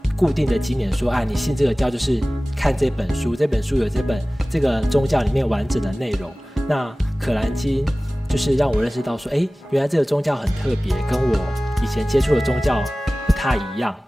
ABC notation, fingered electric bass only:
X:1
M:4/4
L:1/16
Q:1/4=69
K:G#m
V:1 name="Fingered electric bass" clef=bass
G,,,2 A,,,2 G,,,2 A,,,2 z B,,, C,,2 G,,,2 D,, z | G,,,2 A,,,2 B,,,2 G,,,2 C,,2 A,,, z4 z | G,,,2 A,,,2 G,,,2 A,,,2 z8 | G,,,2 A,,,2 B,,,2 G,,,2 C,,2 A,,, z4 z |]